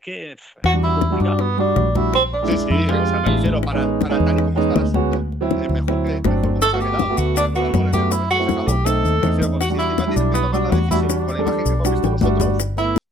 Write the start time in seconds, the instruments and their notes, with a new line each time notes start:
0.64 fingered electric bass E2, tenor saxophone F#4, high bongo, high conga
0.73 grand piano G3 D4 F#4
0.83 tenor saxophone E4, high bongo, high conga
1.01 high bongo, high conga
1.10 grand piano G3 D4 F#4
1.20 fingered electric bass G2, tenor saxophone D4, high bongo, high conga
1.39 tenor saxophone B3, high bongo, high conga
1.57 grand piano G3 D4 F#4, tenor saxophone D4, high conga
1.76 fingered electric bass A#1, high bongo, low bongo, high conga
1.95 grand piano G3 D4 F#4, tenor saxophone E4, high bongo, high conga
2.14 tenor saxophone C4, high bongo, high conga
2.33 tenor saxophone D4, high conga
2.42 grand piano G#3 D4 E4
2.51 high bongo, high conga
2.70 fingered electric bass F2, tenor saxophone E4, high bongo, high conga
2.89 grand piano G#3 D4 G4, tenor saxophone F4, high bongo, high conga
3.07 high bongo, high conga
3.26 fingered electric bass A1, grand piano G#3 D4 E4, high bongo, low bongo, high conga
3.45 high bongo, high conga
3.63 high bongo, high conga
3.73 grand piano G#3 B3 C#4 D#4
3.82 high bongo, high conga
4.01 high bongo, high conga
4.09 grand piano G#3 B3 C#4 D#4
4.20 fingered electric bass E2, high bongo, high conga
4.38 high bongo, high conga
4.56 grand piano G#3 B3 C#4 D#4, high conga
4.76 fingered electric bass D2, high bongo, low bongo, high conga
4.94 grand piano G#3 B3 C#4 F#4, high bongo, high conga
5.13 high bongo, high conga
5.32 high conga
5.41 grand piano F#3 C4 E4
5.51 high bongo, high conga
5.69 fingered electric bass D2, high bongo, high conga
5.88 grand piano F#3 C4 E4, high bongo, high conga
6.07 high bongo, high conga
6.24 fingered electric bass G1, grand piano F#3 C4 D4, high bongo, low bongo, high conga
6.43 high bongo, high conga
6.62 tenor saxophone A4, high bongo, high conga, maracas
6.72 grand piano A3 B3 F#4, tenor saxophone F#4
6.80 tenor saxophone G4, high bongo, high conga, maracas
6.99 high bongo, high conga, maracas
7.09 grand piano A3 B3 F#4
7.17 fingered electric bass D2, tenor saxophone F#4, high bongo, high conga, maracas
7.37 tenor saxophone D4, high bongo, high conga, maracas
7.55 grand piano A3 B3 F#4, tenor saxophone F#4, high conga, maracas
7.73 fingered electric bass F#2, high bongo, low bongo, high conga, maracas
7.92 grand piano A3 B3 F#4, tenor saxophone G4, high bongo, high conga, maracas
8.11 tenor saxophone E4, high bongo, high conga, maracas
8.30 tenor saxophone F#4, high conga, maracas
8.38 grand piano A3 C4 E4
8.49 high bongo, high conga, maracas
8.67 fingered electric bass B1, tenor saxophone G4, high bongo, high conga, maracas
8.85 grand piano A3 C4 D#4, tenor saxophone A4, high bongo, high conga, maracas
9.04 fingered electric bass D#2, high bongo, high conga, maracas
9.22 fingered electric bass E2, grand piano A3 C4 D#4, high bongo, low bongo, high conga, maracas
9.42 high bongo, high conga, maracas
9.60 tenor saxophone F#4, high bongo, high conga, maracas
9.70 grand piano G3 D4 F#4
9.79 tenor saxophone E4, high bongo, high conga, maracas
9.98 high bongo, high conga, maracas
10.06 grand piano G3 D4 E4
10.16 fingered electric bass B1, tenor saxophone D4, high bongo, high conga, maracas
10.34 tenor saxophone B3, high bongo, high conga, maracas
10.53 grand piano G3 D4 F#4, tenor saxophone D4, high conga, maracas
10.71 fingered electric bass E2, tenor saxophone F#4, high bongo, low bongo, high conga, maracas
10.91 grand piano G3 D4 F#4, tenor saxophone E4, high bongo, high conga, maracas
11.10 tenor saxophone D4, high bongo, high conga, maracas
11.28 high conga, maracas
11.38 grand piano G3 D4 A4
11.47 high bongo, high conga, maracas
11.65 fingered electric bass B1, high bongo, high conga, maracas
11.84 grand piano G3 D4 F#4, high bongo, high conga, maracas
12.03 fingered electric bass A1, grand piano G5, high bongo, high conga, maracas
12.21 fingered electric bass G1, grand piano G3 D4 F#4 E5, high conga, maracas
12.40 grand piano D5, low bongo, high conga, maracas
12.59 high bongo, high conga, maracas
12.77 grand piano A3 B3 E4, tenor saxophone E4, high bongo, high conga, maracas